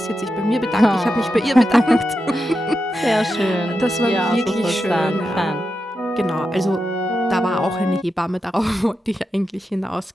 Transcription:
Already playing: euphonium F#3, flugelhorn G#4, trumpet E5
0.25 euphonium E3, trumpet A4
0.62 euphonium D#3, trumpet B4, flugelhorn B4
1.00 euphonium F#3, trumpet D#5
1.40 euphonium F#3, flugelhorn F#4, trumpet B4
1.47 trumpet A4
1.54 trumpet B4
1.78 euphonium D#3, trumpet F#5
2.16 euphonium E3, flugelhorn G#4, trumpet E5
2.55 trumpet F#5
2.93 euphonium E3, flugelhorn E4, trumpet G#5
3.31 euphonium G#3, trumpet E5
3.69 euphonium E3, flugelhorn G#4, trumpet E5
4.07 euphonium B3
4.45 euphonium G#3, flugelhorn B4, trumpet E5
4.83 euphonium G#3
5.20 euphonium F#3, flugelhorn G#4, trumpet B4
5.96 euphonium B3, flugelhorn F#4, trumpet D#5
6.34 euphonium E3
6.71 euphonium F#3, trumpet F#5
7.09 euphonium A#3
7.46 euphonium F#3, trumpet C#5
7.85 euphonium C#4

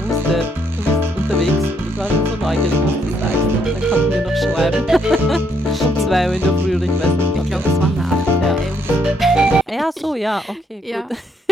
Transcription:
Already playing: fingered electric bass A1
0.09 upright piano D4 E4 A4
0.25 upright piano D4 E4 A4, high conga, high timbale, short guiro
0.40 high timbale, short guiro
0.55 fingered electric bass E2, high timbale, long guiro
0.86 fingered electric bass E2, upright piano D4 E4 A4, high conga, high timbale, short guiro
1.02 high timbale, short guiro
1.17 fingered electric bass D2, high timbale, long guiro
1.32 upright piano D4 F4 A4
1.47 upright piano D4 F4 G4, high conga, high timbale, short guiro
1.63 high timbale, short guiro
1.79 fingered electric bass A1, high conga, high timbale, long guiro
2.10 fingered electric bass A1, upright piano D4 F4 A4, high conga, high timbale, low timbale, short guiro
2.25 high timbale, short guiro
2.41 fingered electric bass D2, high timbale, long guiro
2.51 high timbale
2.55 upright piano D4 F4 A4
2.71 upright piano D4 F4 A4, high conga, high timbale, short guiro
2.82 high conga, high timbale
2.87 short guiro
2.92 low timbale
3.03 fingered electric bass A1, long guiro
3.13 low conga, low timbale
3.23 low conga, low timbale
3.33 fingered electric bass A1, upright piano D4 F4 A4, low timbale, short guiro
3.44 low conga, low timbale
3.49 short guiro
3.54 low conga, low timbale
3.64 fingered electric bass G1, pan flute A#4, high conga, long guiro
3.81 pan flute A#4
3.94 fingered electric bass A#1, upright piano D4 G4 A#4, high conga, short guiro
4.11 pan flute D5, short guiro
4.26 fingered electric bass A#1, pan flute D5, long guiro
4.41 upright piano D4 G4 A#4
4.57 fingered electric bass A#1, upright piano D4 G4 A#4, pan flute C5, high conga, short guiro
4.72 upright piano D4 G4 A#4, pan flute D5, short guiro
4.88 fingered electric bass A1, pan flute E5, high conga, long guiro
5.03 pan flute A4
5.18 fingered electric bass D2, upright piano D4 E4 A4, pan flute A4, high conga, short guiro
5.33 short guiro
5.49 fingered electric bass D2, long guiro
5.65 upright piano D4 E4 A4
5.80 fingered electric bass D2, upright piano D4 E4 A4, high conga, short guiro
5.95 upright piano D4 E4 A4, short guiro
6.11 fingered electric bass D2, high conga, long guiro
6.42 fingered electric bass F2, upright piano D4 F4 A4, high conga, short guiro
6.57 short guiro
6.72 fingered electric bass F2, high conga, long guiro
6.88 upright piano D4 F4 A4
7.03 fingered electric bass F2, upright piano D4 F4 A4, high conga, short guiro
7.18 upright piano D4 F4 A4, short guiro
7.34 fingered electric bass D2, high conga, long guiro
7.65 fingered electric bass F2, upright piano D4 F4 A4, high conga, short guiro
7.81 high conga, short guiro
7.96 fingered electric bass F2, high conga, long guiro
8.11 upright piano D4 F4 A4 A5, low conga
8.27 fingered electric bass F2, upright piano D4 F4 A4 F5, low conga, short guiro
8.41 upright piano D4 F4 A4 D5, low conga, short guiro
8.58 fingered electric bass G1, high conga, high timbale, long guiro
8.88 fingered electric bass A#1, upright piano D4 G4 A#4, high conga, high timbale, short guiro
9.04 pan flute D5, high timbale, short guiro
9.20 fingered electric bass A#1, pan flute F5, high conga, high timbale, long guiro
9.35 upright piano D4 G4 A#4, pan flute G5
9.50 fingered electric bass A#1, upright piano D4 G4 A#4, pan flute G5, high conga, high timbale, low timbale, short guiro

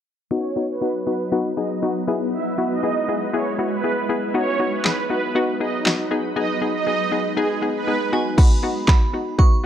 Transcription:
0.31 ambient pad F#3 B3 D#4 B4, synth pluck B3 D#4 F#4, supersaw synth C#5
0.56 synth pluck B3 D#4 F#4
0.69 supersaw synth B4
0.81 synth pluck B3 D#4 F#4
1.07 synth pluck B3 D#4 F#4, supersaw synth B4
1.32 synth pluck B3 D#4 F#4
1.57 synth pluck B3 D#4 G#4, supersaw synth D#5
1.82 synth pluck B3 D#4 F#4
2.07 ambient pad G#3 E4, synth pluck B3 E4 G#4
2.33 supersaw synth E5
2.58 synth pluck B3 E4 F#4
2.70 supersaw synth D#5
2.83 synth pluck B3 E4 G#4
3.08 synth pluck B3 E4 G#4
3.33 synth pluck B3 E4 G#4, supersaw synth C#5
3.58 synth pluck B3 E4 F#4
3.71 supersaw synth B4
3.84 synth pluck B3 E4 G#4
4.09 synth pluck B3 E4 G#4
4.34 ambient pad F#3 D#4 B4, synth pluck B3 D#4 F#4, supersaw synth C#5
4.59 synth pluck B3 D#4 F#4
4.72 supersaw synth B4
4.85 synth pluck B3 D#4 G#4, snare, clap
5.10 synth pluck B3 D#4 F#4, supersaw synth B4
5.35 synth pluck B3 D#4 F#4
5.60 synth pluck B3 D#4 G#4, supersaw synth D#5
5.86 synth pluck B3 D#4 F#4, snare, clap
6.11 synth pluck B3 D#4 G#4
6.36 ambient pad G#3, synth pluck B3 D#4 G#4, supersaw synth D#5
6.61 synth pluck B3 D#4 G#4
6.74 supersaw synth D#5
6.87 synth pluck B3 D#4 G#4
7.12 synth pluck B3 D#4 G#4
7.37 synth pluck B3 D#4 G#4, supersaw synth G#4
7.62 synth pluck B3 D#4 G#4
7.75 supersaw synth B4
7.87 synth pluck B3 D#4 G#4
8.13 synth pluck B3 D#4 F#4, synth bell G#5
8.38 synth pluck B3 D#4 F#4, synth bell B5, kick, crash
8.63 synth pluck B3 D#4 F#4
8.88 synth pluck B3 D#4 F#4, synth bell B5, kick, snare, clap
9.13 synth pluck B3 D#4 F#4
9.38 synth pluck B3 D#4 F#4, synth bell C#6, kick

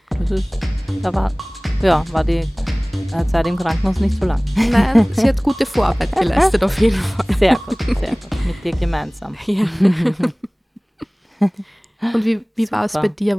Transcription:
0.11 analog synth bass G1, kick, shaker
0.26 closed hi-hat, shaker
0.37 open hi-hat
0.52 analog synth bass F1, closed hi-hat, shaker
0.62 kick, clap, shaker
0.78 closed hi-hat, shaker
0.88 analog synth bass G2, open hi-hat
1.03 closed hi-hat, shaker
1.14 kick, shaker
1.29 closed hi-hat, shaker
1.39 open hi-hat, high woodblock
1.55 closed hi-hat, shaker
1.65 kick, clap, open hi-hat, shaker
1.80 kick, closed hi-hat, shaker
1.91 analog synth bass G1, open hi-hat
2.06 closed hi-hat, shaker
2.16 analog synth bass G1, kick, shaker
2.32 closed hi-hat, shaker
2.42 open hi-hat
2.57 analog synth bass F1, closed hi-hat, shaker
2.67 kick, clap, shaker
2.83 closed hi-hat, shaker
2.93 analog synth bass G2, open hi-hat
3.09 closed hi-hat, shaker
3.19 kick, shaker
3.34 analog synth bass G1, closed hi-hat, shaker
3.44 open hi-hat, high woodblock
3.60 closed hi-hat, shaker
3.70 kick, clap, open hi-hat, shaker
3.85 closed hi-hat, shaker
3.96 analog synth bass D2, open hi-hat
4.11 closed hi-hat, shaker
4.21 analog synth bass G1, kick, shaker
4.37 closed hi-hat, shaker
4.47 open hi-hat
4.62 analog synth bass F1, closed hi-hat, shaker
4.72 kick, clap, shaker
4.88 closed hi-hat, shaker
4.98 analog synth bass G2, open hi-hat
5.13 closed hi-hat, shaker
5.24 kick, shaker
5.39 closed hi-hat, shaker
5.50 open hi-hat, high woodblock
5.65 closed hi-hat, shaker
5.75 kick, clap, open hi-hat, shaker
5.90 kick, closed hi-hat, shaker
6.01 analog synth bass G1, open hi-hat
6.16 closed hi-hat, shaker
6.27 analog synth bass G1, kick, shaker
6.42 closed hi-hat, shaker
6.52 open hi-hat
6.67 analog synth bass F1, closed hi-hat, shaker
6.77 kick, clap, shaker
6.93 closed hi-hat, shaker
7.03 analog synth bass G2, open hi-hat
7.19 closed hi-hat, shaker
7.29 kick, shaker
7.44 closed hi-hat, shaker
7.55 open hi-hat, high woodblock
7.70 closed hi-hat, shaker
7.80 kick, clap, open hi-hat, shaker
7.96 analog synth bass G1, closed hi-hat, shaker
8.06 open hi-hat
8.21 closed hi-hat, shaker
8.32 analog synth bass G1, kick, snare
8.72 analog synth bass G1, kick, crash

